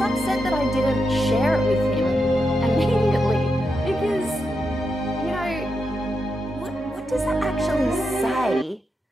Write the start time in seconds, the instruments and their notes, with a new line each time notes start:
Already playing: double bass section G#1, cello section G#2, viola section A#3 C4, violin section D#4 C5 C6
0.50 viola section G#3
0.88 violin section A#5
1.26 violin section C6
1.65 violin section D#5
2.05 double bass section F1, cello section F2, violin section G#4 F5
2.83 violin section G#5
3.66 double bass section D#2, cello section D#2, viola section A#3 C#4, violin section D#4 D#5 G5
4.52 double bass section G#1, cello section G#2, viola section G#3 C4, violin section G5
5.40 violin section G#5
6.68 cello section C#4
7.12 double bass section G#1, viola section C4, cello section D#4, violin section D#5
7.33 violin section G#5
7.55 violin section C6
7.74 violin section D#6
7.94 cello section G4, violin section C6
8.14 violin section G#5
8.33 violin section D#5
8.54 violin section G#5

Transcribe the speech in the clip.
upset that I didn't share it with him immediately because you know what what does that actually say